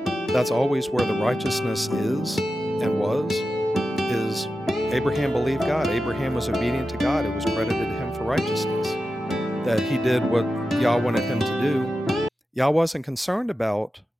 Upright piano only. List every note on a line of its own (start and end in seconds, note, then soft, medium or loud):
0.00 0.94 D2 medium
0.00 0.94 A2 medium
0.00 0.05 F3 medium
0.00 0.05 D4 medium
0.00 0.06 E4 medium
0.00 0.05 G4 medium
0.00 0.98 A4 medium
0.05 0.93 F3 medium
0.05 0.93 D4 soft
0.05 0.93 E4 soft
0.05 0.93 G4 medium
0.97 4.63 A2 soft
0.97 4.63 E3 soft
0.97 1.85 G3 medium
0.97 1.04 B3 soft
0.97 1.85 E4 medium
0.97 1.86 A4 medium
1.04 1.89 C4 soft
1.90 2.78 G3 soft
1.90 2.78 C4 medium
1.90 2.78 E4 medium
1.90 2.78 G4 medium
2.83 3.70 G3 medium
2.83 3.70 C4 medium
2.83 3.70 E4 medium
2.83 3.71 A4 medium
3.74 4.62 G3 medium
3.74 4.62 C4 soft
3.74 4.63 E4 medium
3.74 4.63 A4 medium
4.67 8.32 D2 medium
4.67 8.32 A2 medium
4.67 5.55 F3 medium
4.67 5.55 D4 medium
4.67 5.55 A4 medium
4.67 5.55 E5 medium
5.59 6.47 F3 medium
5.59 6.47 D4 medium
5.59 5.66 F4 soft
5.59 6.47 E5 medium
5.67 6.51 G4 medium
6.52 7.39 F3 medium
6.52 7.39 D4 medium
6.52 7.40 A4 medium
6.52 7.40 E5 soft
7.44 8.32 F3 medium
7.44 8.32 D4 medium
7.44 8.32 E4 medium
7.44 8.32 A4 medium
8.36 12.02 A2 medium
8.36 12.01 E3 medium
8.36 9.24 G3 medium
8.36 9.24 C4 medium
8.36 9.24 E4 medium
8.36 9.24 A4 medium
9.29 10.16 G3 medium
9.29 10.17 C4 medium
9.29 10.17 E4 medium
9.29 10.17 A4 medium
10.21 11.09 G3 medium
10.21 11.09 C4 medium
10.21 11.09 E4 medium
10.21 11.09 A4 medium
11.14 12.01 G3 medium
11.14 12.01 C4 medium
11.14 12.01 E4 medium
11.14 12.02 C5 medium
12.06 12.29 D2 medium
12.06 12.29 A2 medium
12.06 12.29 F3 medium
12.06 12.29 D4 medium
12.06 12.29 E4 medium
12.06 12.29 A4 medium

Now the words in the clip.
that's always where the righteousness is and was is Abraham believed God. Abraham was obedient to God. It was credited to him for righteousness. That he did what Yah wanted him to do. Yah wasn't concerned about